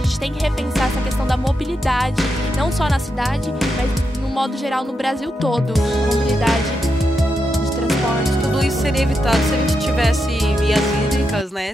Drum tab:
CC |----------------|----------------|x---------------|----------------|
HH |xxxxxxxxxxxxxxxx|xxxxxxxx--------|xxxxxxxxxxxxxxxx|xxxxxxxxxxxxxxxx|
SH |----------------|----------------|xxxxxxxxxxxxxxxx|xxxxxxxxxxxxxxxx|
SD |----o-------o---|----o-----------|----o-------o---|----o-------o---|
T1 |----------------|--------------o-|----------------|----------------|
T2 |----------------|---------------o|----------------|----------------|
BD |o------oo-o-----|o-----o---------|o------oo-o-----|o-----o-o-------|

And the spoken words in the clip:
A gente tem que repensar essa questão da mobilidade, não só na cidade, mas no modo geral no Brasil todo. A mobilidade de transporte. Tudo isso seria evitado se a gente tivesse vias hídricas, né?